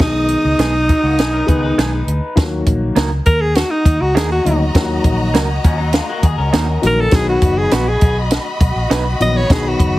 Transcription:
Already playing: violin section D#5 D#6
0.00 fingered electric bass B1, upright piano D#3 G#3 B3 F#4, alto saxophone D#4, kick, snare
0.07 upright piano G#4
0.28 closed hi-hat
0.44 fingered electric bass C#2
0.59 fingered electric bass B1, clean electric guitar G#3 B3 D#4 G#4, snare, closed hi-hat
0.89 clean electric guitar F#3 D#4, kick, closed hi-hat
1.03 fingered electric bass C#2, clean electric guitar A#3 F#4
1.18 fingered electric bass B1, clean electric guitar B3 G#4, snare, closed hi-hat
1.32 clean electric guitar C#4 A#4
1.47 fingered electric bass C#2, upright piano D#3 G#3 B3 B4, clean electric guitar B3 G#4, kick, closed hi-hat
1.63 clean electric guitar D#4 B4
1.78 fingered electric bass B1, clean electric guitar G#3 B3 D#4 G#4, snare, closed hi-hat
2.07 fingered electric bass D2, closed hi-hat
2.35 fingered electric bass D#2, upright piano D#3 F#3 A#3 F4, kick, snare, closed hi-hat
2.43 upright piano F#4
2.66 fingered electric bass A#1, kick, closed hi-hat
2.96 fingered electric bass C#2, clean electric guitar A#3 D#4 F#4 A#4, snare, closed hi-hat
3.26 fingered electric bass D#2, alto saxophone A#4, kick, closed hi-hat
3.41 alto saxophone G#4
3.55 alto saxophone F#4, violin section F#4 D#5 A#5, snare, closed hi-hat
3.70 alto saxophone D#4
3.85 fingered electric bass D#2, kick, closed hi-hat
4.01 fingered electric bass C#2, alto saxophone F#4
4.15 fingered electric bass D#2, clean electric guitar A#3 D#4 F#4 A#4, alto saxophone G#4, snare, closed hi-hat
4.32 alto saxophone F#4
4.44 fingered electric bass D2, upright piano D#3 F#3 A#3 D#4, closed hi-hat
4.74 fingered electric bass D#2, upright piano D#3 F#3 A#3 F4, kick, snare, closed hi-hat
4.82 upright piano F#4
5.04 fingered electric bass A#1, kick, closed hi-hat
5.34 fingered electric bass C#2, clean electric guitar A#3 D#4 F#4 A#4, snare, closed hi-hat
5.64 fingered electric bass D#2, clean electric guitar F3 C#4, kick, closed hi-hat
5.78 clean electric guitar F#3 D#4
5.92 clean electric guitar G#3 F4, snare, closed hi-hat
6.09 clean electric guitar A#3 F#4
6.23 fingered electric bass D#2, clean electric guitar G#4, kick, closed hi-hat
6.38 fingered electric bass C#2, clean electric guitar C#4 A#4
6.53 fingered electric bass D#2, clean electric guitar A#3 D#4 F#4 A#4, snare, closed hi-hat
6.82 fingered electric bass A#1, upright piano D#3 F#3 A#3 F#4, snare, closed hi-hat
6.86 alto saxophone A#4
7.01 alto saxophone A4
7.11 fingered electric bass B1, upright piano D#3 F#3 B3 F#4, violin section F#4 D#5 B5, alto saxophone G#4, kick, snare, closed hi-hat
7.29 alto saxophone F#4
7.42 fingered electric bass F#1, kick, closed hi-hat
7.58 alto saxophone G#4
7.71 fingered electric bass A#1, clean electric guitar B3 D#4 F#4 B4, alto saxophone F#4, snare, closed hi-hat
7.88 alto saxophone G#4
8.01 fingered electric bass B1, kick, closed hi-hat
8.31 snare, closed hi-hat
8.60 fingered electric bass B1, kick, closed hi-hat
8.76 fingered electric bass A#1
8.90 fingered electric bass B1, clean electric guitar B3 D#4 F#4 B4, snare, closed hi-hat
9.20 fingered electric bass A#1, upright piano D#3 F#3 B3 D#4, alto saxophone D#5, closed hi-hat
9.37 alto saxophone C#5
9.50 fingered electric bass B1, upright piano D#3 F#3 B3 F#4, alto saxophone G#4, kick, snare, closed hi-hat
9.68 alto saxophone F#4
9.80 fingered electric bass F#1, kick, closed hi-hat

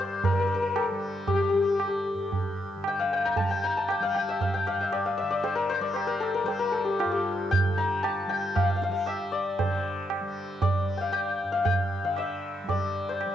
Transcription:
Already playing: tanpura G2 D3 G3, santur G4 A#4 D5 E5
0.00 santur C5
0.24 santur A#4, tabla tin, tabla ge
0.31 tanpura D3, santur A#4
0.39 santur A#4
0.47 santur A#4
0.54 santur A#4
0.62 santur A#4
0.76 santur A4, tabla na
0.91 tanpura G3
1.27 santur G4, tabla tin, tabla ge
1.34 santur G4
1.42 santur G4
1.49 tanpura G3, santur G4
1.56 santur G4
1.64 santur G4
1.72 santur G4
1.79 santur G4, tabla na
1.88 santur G4
2.14 tanpura G2
2.32 tabla tin, tabla ge
2.76 tanpura D3
2.84 santur G5, tabla na
2.99 santur F5
3.13 santur G5
3.25 santur A#5
3.36 tanpura G3, santur A5, tabla tin, tabla ge
3.51 santur G5
3.64 santur A#5
3.77 santur A5
3.89 santur G5, tabla na
4.00 tanpura G3, santur F5
4.15 santur G5, tabla na
4.29 santur E5
4.41 santur F5, tabla tin, tabla ge
4.54 santur G5
4.61 tanpura G2
4.67 santur F5, tabla na
4.81 santur E5
4.92 santur D5, tabla na
5.06 santur F5
5.18 santur E5
5.22 tanpura D3
5.31 santur D5
5.44 santur C5, tabla tin
5.55 santur A#4
5.70 santur C5
5.80 tanpura G3, santur D5
5.94 santur C5, tabla na
6.07 santur A#4
6.20 santur A4, tabla na
6.34 santur A#4
6.44 tanpura G3, santur C5
6.48 tabla tin
6.59 santur A#4
6.72 santur A4
6.85 santur G4
6.99 santur F4, tabla na
7.04 tanpura G2
7.12 santur G4
7.51 santur G5, tabla tin, tabla ge
7.65 tanpura D3
7.78 santur A#5
8.03 santur A5, tabla na
8.27 tanpura G3, santur G5, tabla na
8.55 santur F5, tabla na, tabla ge
8.63 santur F5
8.70 santur F5
8.76 santur F5
8.82 santur F5, tabla te
8.89 tanpura G3, santur F5
9.06 santur E5, tabla na
9.32 santur D5
9.59 tanpura D3, santur C5, tabla tin, tabla ge
10.10 tabla na
10.21 tanpura G3
10.62 santur D5, tabla tin, tabla ge
10.81 tanpura G3
10.97 santur F5 G5
11.12 santur G5, tabla na
11.43 tanpura G2
11.52 santur F5
11.65 santur G5, tabla tin, tabla ge
12.03 tanpura D3, santur F5
12.17 santur E5, tabla na
12.63 tanpura G3
12.69 santur D5, tabla tin, tabla ge
13.09 santur C5
13.21 tabla na
13.26 tanpura G3

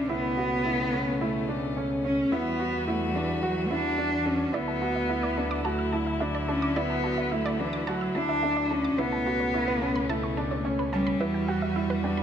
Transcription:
Already playing: cello C#4
0.09 double bass section C#2, string quartet B2 A3 C#4, cello B3, upright piano E4
0.37 upright piano F#4
0.65 upright piano E4
0.93 upright piano C#4
1.21 cello A3, upright piano E4
1.49 upright piano D4
1.77 upright piano C#4
2.04 upright piano C#4, cello C#4
2.32 double bass section E2, string quartet E3 G3 F#4, cello B3, upright piano E4
2.60 upright piano F#4
2.87 cello A3, upright piano E4
3.15 cello E3, upright piano D4
3.43 cello F#3, upright piano F#4
3.71 cello D4, upright piano E4
3.98 upright piano D4
4.26 cello C#4, upright piano D4
4.54 double bass section D2, string quartet D3 F#3 E4, cello B3, upright piano E4, synth arpeggio sound D5
4.68 synth arpeggio sound A5
4.82 upright piano F#4, synth arpeggio sound A5
4.95 synth arpeggio sound E5
5.09 upright piano E4, synth arpeggio sound E5
5.23 synth arpeggio sound D5
5.37 upright piano D4, synth arpeggio sound A5
5.51 synth arpeggio sound D6
5.65 cello A3, upright piano F#4, synth arpeggio sound A5
5.79 synth arpeggio sound E6
5.93 upright piano E4, synth arpeggio sound A5
6.06 synth arpeggio sound E5
6.20 upright piano D4, synth arpeggio sound E5
6.35 synth arpeggio sound D5
6.48 cello C#4, upright piano D4, synth arpeggio sound A5
6.62 synth arpeggio sound D6
6.76 cello B3, upright piano E4, synth arpeggio sound D5
6.90 synth arpeggio sound A5
7.04 upright piano F#4, synth arpeggio sound A5
7.18 synth arpeggio sound E5
7.32 cello A3, upright piano E4, synth arpeggio sound E5
7.46 synth arpeggio sound D5
7.59 cello E3, upright piano D4, synth arpeggio sound A5
7.73 synth arpeggio sound D6
7.87 cello F#3, upright piano F#4, synth arpeggio sound A5
8.01 synth arpeggio sound E6
8.15 cello D4, upright piano E4, synth arpeggio sound A5
8.29 synth arpeggio sound E5
8.43 upright piano D4, synth arpeggio sound E5
8.57 synth arpeggio sound D5
8.71 cello C#4, upright piano D4, synth arpeggio sound A5
8.84 synth arpeggio sound D6
8.98 double bass section C#2, string quartet B2 A3 C#4, cello B3, upright piano E4, synth arpeggio sound B4
9.12 synth arpeggio sound A5
9.26 upright piano F#4, synth arpeggio sound A5
9.40 synth arpeggio sound C#5
9.54 upright piano E4, synth arpeggio sound C#5
9.68 synth arpeggio sound B4
9.82 upright piano C#4, synth arpeggio sound A5
9.96 synth arpeggio sound B5
10.09 cello A3, upright piano E4, synth arpeggio sound A5
10.23 synth arpeggio sound C#6
10.37 upright piano D4, synth arpeggio sound A5
10.51 synth arpeggio sound C#5
10.65 upright piano C#4, synth arpeggio sound C#5
10.79 synth arpeggio sound B4
10.92 cello G3, upright piano C#4, synth arpeggio sound A5
11.07 synth arpeggio sound B5
11.20 double bass section E2, string quartet E3 G3 F#4, upright piano E4, synth arpeggio sound B4
11.34 synth arpeggio sound G5
11.48 upright piano F#4, synth arpeggio sound G5
11.62 synth arpeggio sound E5
11.76 upright piano E4, synth arpeggio sound E5
11.90 synth arpeggio sound B4
12.04 upright piano D4, synth arpeggio sound G5
12.17 synth arpeggio sound B5

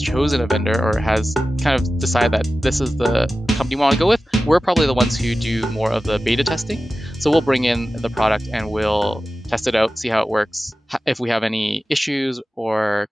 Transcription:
0.07 fingered electric bass D#2, kick, closed hi-hat
0.31 closed hi-hat
0.50 fingered electric bass F2, cross-stick, closed hi-hat
0.74 closed hi-hat
0.93 fingered electric bass D#2, kick, closed hi-hat
1.17 closed hi-hat
1.36 fingered electric bass C2, cross-stick, closed hi-hat
1.59 closed hi-hat
1.78 fingered electric bass F2, kick, closed hi-hat
2.01 closed hi-hat
2.21 fingered electric bass D#2, cross-stick, closed hi-hat
2.44 closed hi-hat
2.63 fingered electric bass D2, kick, closed hi-hat
2.86 closed hi-hat
3.05 fingered electric bass C2, cross-stick, closed hi-hat
3.29 fingered electric bass A1, closed hi-hat
3.49 fingered electric bass A#1, kick, snare, crash
3.91 fingered electric bass A#1, kick, snare
4.34 fingered electric bass A#1, kick, snare
4.76 fingered electric bass A#1, kick, snare
5.00 fingered electric bass A#1, kick, snare, crash
5.19 fingered electric bass A#1, kick, crash, ride
5.43 ride
5.61 fingered electric bass A1, cross-stick, ride
5.86 ride
6.05 fingered electric bass A1, kick, ride
6.28 fingered electric bass A#1, ride
6.47 fingered electric bass A1, cross-stick, ride
6.70 fingered electric bass E1, ride
6.90 fingered electric bass F1, kick, ride
7.14 ride
7.33 fingered electric bass A1, cross-stick, ride
7.56 ride
7.75 fingered electric bass A#1, kick, ride
7.98 ride
8.17 fingered electric bass C2, cross-stick, ride
8.40 ride
8.60 fingered electric bass D#2, kick, ride
8.82 ride
9.02 fingered electric bass F2, cross-stick, ride
9.26 ride
9.45 fingered electric bass D#2, kick, ride
9.68 ride
9.88 fingered electric bass D#2, cross-stick, ride
10.10 fingered electric bass E2, ride
10.30 fingered electric bass F2, kick, ride
10.53 ride
10.72 fingered electric bass D2, cross-stick, ride
10.96 ride
11.14 fingered electric bass C2, kick, snare, ride
11.29 snare
11.38 ride
11.57 fingered electric bass D#2, ride
11.72 snare
11.80 fingered electric bass E2, open hi-hat, ride
11.85 snare

